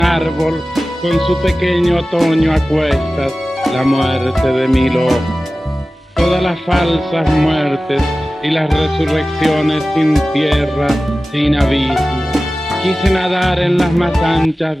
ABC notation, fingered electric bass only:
X:1
M:4/4
L:1/16
Q:1/4=83
K:D
V:1 name="Fingered electric bass" clef=bass
D,,6 C,,2 E,,2 C,, z2 C,, D,,2 | E,,2 z4 F,,3 z E,, E, E,,2 z C,, | z2 D,,2 z D,,2 z D,,2 z2 D,,2 z2 | E,,6- E,, z3 D,,2 B,,,2 z C,, |
D,,2 D,,4 F,,3 z D,, D, D,,2 z D,, |]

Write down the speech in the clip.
árbol con su pequeño otoño a cuestas, la muerte de mil hojas, todas las falsas muertes y las resurrecciones sin tierra, sin abismo. Quise nadar en las más anchas